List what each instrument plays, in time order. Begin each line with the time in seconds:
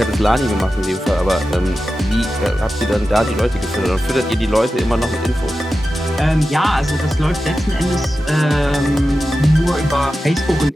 Already playing: analog synth pad D3 D4 A4
0.02 detuned saw bass D2, supersaw synth A3 D4 F#4 D5 A5, synth pluck A6, cross-stick, closed hi-hat, shaker
0.13 kick, snare, closed hi-hat, shaker
0.25 detuned saw bass D2, supersaw synth A3 D4 F#4 D5 F#5, synth pluck F#6, closed hi-hat, shaker
0.37 open hi-hat, shaker
0.48 closed hi-hat, shaker
0.60 detuned saw bass D2, supersaw synth A3 D4 F#4 D5 F#5, synth pluck F#6, kick, cross-stick, closed hi-hat, shaker
0.72 closed hi-hat, shaker
0.83 open hi-hat, shaker
0.95 closed hi-hat, shaker
1.06 detuned saw bass D2, supersaw synth A3 D4 F#4 D5 A5, synth pluck A6, kick, snare, closed hi-hat, shaker
1.18 closed hi-hat, shaker
1.30 detuned saw bass D2, supersaw synth A3 D4 F#4 D5 A5, synth pluck A6, open hi-hat, shaker
1.41 cross-stick, shaker
1.53 detuned saw bass D2, supersaw synth A3 D4 F#4 D5 F#5, analog synth pad B4, synth pluck F#6, kick, closed hi-hat, shaker
1.64 snare, shaker
1.76 open hi-hat, shaker
1.88 detuned saw bass D2, supersaw synth A3 D4 F#4 D5 A5, synth pluck A6, cross-stick, shaker
1.99 kick, snare, closed hi-hat, shaker
2.11 detuned saw bass D2, supersaw synth A3 D4 F#4 D5 F#5, synth pluck F#6, closed hi-hat, shaker
2.23 open hi-hat, shaker
2.34 closed hi-hat, shaker
2.46 detuned saw bass D2, supersaw synth A3, synth pluck F#6, kick, cross-stick, closed hi-hat, shaker
2.58 closed hi-hat, shaker
2.69 open hi-hat, shaker
2.81 detuned saw bass D2, supersaw synth A3 D4 F#4 D5 A5, synth pluck A6, closed hi-hat, shaker
2.92 detuned saw bass D2, supersaw synth A3 D4 F#4 E5, synth pluck E6, kick, snare, closed hi-hat, shaker
3.04 closed hi-hat, shaker
3.16 detuned saw bass D2, supersaw synth A3 D4 F#4 D5 E5, synth pluck E6, open hi-hat, shaker
3.28 cross-stick, closed hi-hat, shaker
3.39 detuned saw bass E2, analog synth pad E3 E4 G4, supersaw synth B3 E4 G4 G5, synth pluck G6, kick, closed hi-hat, ride, shaker
3.52 shaker
3.62 open hi-hat, shaker
3.74 detuned saw bass E2, supersaw synth B3 E4 G4 E5 A5, synth pluck A6, cross-stick, shaker
3.85 kick, snare, closed hi-hat, ride, shaker
3.97 detuned saw bass E2, supersaw synth B3 E4 G4 E5 G5, synth pluck G6, closed hi-hat, shaker
4.09 open hi-hat, shaker
4.20 closed hi-hat, shaker
4.32 detuned saw bass E2, supersaw synth E4 E5, synth pluck G6, kick, cross-stick, closed hi-hat, ride, shaker
4.44 closed hi-hat, shaker
4.55 open hi-hat, shaker
4.67 closed hi-hat, shaker
4.78 detuned saw bass E2, supersaw synth B3 E4 G4 E5 A5, synth pluck A6, kick, snare, closed hi-hat, ride, shaker
4.90 closed hi-hat, shaker
5.02 detuned saw bass E2, supersaw synth B3 E4 G4 E5 A5, synth pluck A6, open hi-hat, shaker
5.13 cross-stick, closed hi-hat, shaker
5.25 detuned saw bass E2, supersaw synth E4 G4 E5, synth pluck G6, kick, closed hi-hat, ride, shaker
5.38 shaker
5.48 open hi-hat, shaker
5.60 detuned saw bass E2, supersaw synth B3 E4 G4 E5 A5, synth pluck A6, cross-stick, closed hi-hat, shaker
5.71 kick, snare, closed hi-hat, ride, shaker
5.83 detuned saw bass E2, supersaw synth B3 E4 G4 E5 G5, synth pluck G6, closed hi-hat, shaker
5.95 open hi-hat, shaker
6.07 closed hi-hat, shaker
6.18 detuned saw bass E2, synth pluck G6, kick, cross-stick, closed hi-hat, ride, shaker
6.30 closed hi-hat, shaker
6.41 open hi-hat, shaker
6.53 closed hi-hat, shaker
6.65 detuned saw bass E2, supersaw synth B3 E4 G4 E5 A5, synth pluck A6, kick, snare, closed hi-hat, ride, shaker
6.76 closed hi-hat, shaker
6.88 detuned saw bass E2, supersaw synth B3 E4 G4 E5 A5, synth pluck A6, open hi-hat, shaker
7.00 cross-stick, closed hi-hat, shaker
7.11 detuned saw bass C2, analog synth pad C3 C4, supersaw synth C4 E4 G4 E5 G5, synth pluck G6, kick, closed hi-hat, ride, shaker
7.24 shaker
7.34 open hi-hat, shaker
7.46 detuned saw bass C2, supersaw synth C4 E4 G4 E5 A5, synth pluck A6, cross-stick, closed hi-hat, shaker
7.58 kick, snare, closed hi-hat, ride, shaker
7.69 detuned saw bass C2, supersaw synth C4 E4 G4 E5 G5, synth pluck G6, closed hi-hat, shaker
7.81 open hi-hat, shaker
7.93 closed hi-hat, shaker
8.04 detuned saw bass C2, synth pluck G6, kick, cross-stick, closed hi-hat, ride, shaker
8.16 closed hi-hat, shaker
8.28 open hi-hat, shaker
8.39 closed hi-hat, shaker
8.51 detuned saw bass C2, supersaw synth C4 E4 G4 E5 A5, synth pluck A6, kick, snare, closed hi-hat, ride, shaker
8.62 closed hi-hat, shaker
8.74 detuned saw bass C2, supersaw synth C4 E4 G4 E5 A5, synth pluck A6, open hi-hat, shaker
8.86 cross-stick, closed hi-hat, shaker
8.97 detuned saw bass C2, supersaw synth C4 E4 G4 E5 G5, synth pluck G6, kick, closed hi-hat, ride, shaker
9.09 snare, closed hi-hat, shaker
9.21 open hi-hat, shaker
9.32 detuned saw bass C2, supersaw synth C4 E4 G4 E5 A5, synth pluck A6, cross-stick, closed hi-hat, shaker
9.44 kick, snare, closed hi-hat, ride, shaker
9.55 detuned saw bass C2, supersaw synth C4 E4 G4 E5 G5, synth pluck G6, closed hi-hat, shaker
9.67 open hi-hat, shaker
9.79 closed hi-hat, shaker
9.90 detuned saw bass C2, supersaw synth C4 E4 G4 E5 G5, synth pluck G6, cross-stick, closed hi-hat, ride, shaker
10.02 closed hi-hat, shaker
10.13 snare, open hi-hat, shaker
10.25 snare, closed hi-hat, shaker
10.37 detuned saw bass C2, supersaw synth C4 E4 G4 E5 A5, synth pluck A6, snare, closed hi-hat, ride, shaker
10.48 snare, closed hi-hat, shaker
10.60 detuned saw bass C2, supersaw synth C4 E4 G4 E5 A5, synth pluck A6, snare, open hi-hat, shaker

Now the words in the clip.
hat es Lani gemacht in dem Fall, aber ähm, wie äh, habt ihr dann da die Leute gefüttert und füttert ihr die Leute immer noch mit Infos? Ähm, ja, also das läuft letzten Endes ähm, nur über Facebook und